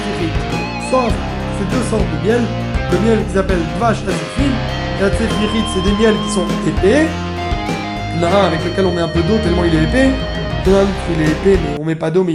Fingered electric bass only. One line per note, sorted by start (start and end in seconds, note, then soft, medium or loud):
0.00 0.16 G#1 medium
0.20 0.34 G#1 medium
0.35 1.06 A#1 medium
1.10 1.95 C1 medium
2.00 2.70 A#1 medium
2.74 3.16 C2 loud
3.19 3.47 C1 medium
3.49 3.77 A#1 loud
3.79 4.07 C1 medium
4.38 4.94 C1 medium
4.98 5.12 C1 medium
5.13 5.84 D#1 loud
5.87 6.73 G#1 medium
6.77 7.47 F2 medium
7.51 7.93 G#2 loud
7.95 8.23 G#1 medium
8.26 8.54 F2 loud
8.55 8.83 G#1 medium
9.15 9.43 D#2 medium
9.45 9.59 G#2 loud
9.60 9.74 G#1 loud
9.74 10.02 A#1 medium
10.05 10.46 G#1 medium
10.49 10.63 A#1 loud
10.65 11.51 C1 loud
11.54 11.77 A#1 medium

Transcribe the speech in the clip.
Sauf ces deux sortes de miel, le miel qui s'appelle Dvash Azifim et Atsefirit, c'est des miels qui sont épais. Il y en a un avec lequel on met un peu d'eau tellement il est épais. Il y en a un autre, il est épais, mais on met pas d'eau, mais